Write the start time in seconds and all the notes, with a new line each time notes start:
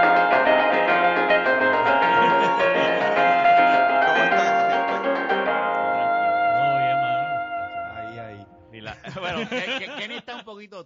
Already playing: F3 F5
0.01 C4 D#4 G#4, muted cavaquinho stroke, pandeiro, tamborim, maracas
0.14 G#4 C5 F5, pandeiro, maracas
0.31 C3 C5, pandeiro, tamborim, maracas, surdo
0.45 C3 C4 D#4 G#4 C5 D#5 F5, pandeiro, maracas
0.57 D#3 D#4 G#4 C5 F5, pandeiro
0.70 F3 C4 D#4 G#4 C5 D#5 F5, pandeiro, maracas
0.86 F3 D#4 G#4 C5 F5, pandeiro, maracas, surdo
1.02 G#4 C5 F5, pandeiro, maracas
1.15 C4 D#4 G#4, muted cavaquinho stroke, pandeiro, maracas
1.28 F3 G#4 C5 D#5 F5, pandeiro, maracas
1.44 C3 C5, pandeiro, maracas, surdo
1.59 C4 D#4 G#4 C5 F5, pandeiro, maracas
1.71 D#4 G#4 A#4 C5 F5, pandeiro, maracas
1.85 C3 A#3 C#4 G#4 C5 F5, pandeiro, maracas
2.01 F3 F4 A#4 C#5 F5, pandeiro, maracas, surdo
2.16 A#4 C#5 F5, pandeiro, maracas
2.29 A#3 C#4 G#4, muted cavaquinho stroke, pandeiro
2.42 A#4 C#5 F5, pandeiro, maracas
2.59 F3 C#5, pandeiro, maracas, surdo
2.74 A#3 C#4 G#4 A#4 C#5 D#5 F5, pandeiro, maracas
2.86 F4 A#4 C#5 F5, pandeiro, maracas
3.00 G#2 A#4 C#5 D#5 F5, pandeiro, maracas
3.15 F3 C4 D#4 G#4 C5 F5, pandeiro, maracas, surdo
3.30 G#4 C5 F5, pandeiro, maracas
3.44 F5, muted cavaquinho stroke, pandeiro, maracas
3.57 F3 C4 D#4 G#4 C5 F5, pandeiro, maracas
3.73 C3, pandeiro, maracas, surdo
3.88 C4 D#4 G#4 C5 F5, pandeiro, maracas
4.01 D#4 G#4 C5 F5 G5, pandeiro, maracas
4.15 F3 A#3 C#4 G#4 C5 F5, pandeiro, maracas
4.30 G2 G3 F4 A#4 C#5 F5 G5, pandeiro, maracas, surdo
4.45 A#4 C#5 G5, pandeiro, maracas
4.59 muted cavaquinho stroke, pandeiro
4.72 F3 A#3 C#4 A#4 C#5 G5, pandeiro, maracas
4.88 G2 G3, pandeiro, maracas, surdo
5.03 F3 A#3 C#4 A#4 C#5 G5, pandeiro, maracas
5.15 F4 A#4 C#5 G5, pandeiro, maracas
5.29 D#3 G3 G#3 C4 A#4 C#5 G5, pandeiro, maracas
5.41 F2, surdo
5.46 F2 D#3 D#4 G#4 C5 F5
5.52 G#3
5.56 C4